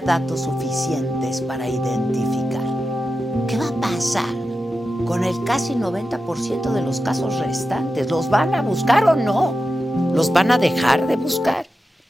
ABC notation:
X:1
M:3/4
L:1/16
Q:1/4=109
K:Bb
V:1 name="Handpan"
C2 G C G2 C G C2 G C | G2 A, G C2 G C G2 C G | B,2 F B, F2 B, F B,2 F B, | F2 B, G B,2 F B, F2 B, G |
C2 G C G2 C G C2 G C | G2 A, G C2 G C G2 C G | C2 A C A2 C A C2 A C |]
V:2 name="Handpan" clef=bass
C,8 z4 | C,8 z4 | B,,8 z4 | B,,8 z4 |
C,8 z4 | C,8 z4 | F,8 z4 |]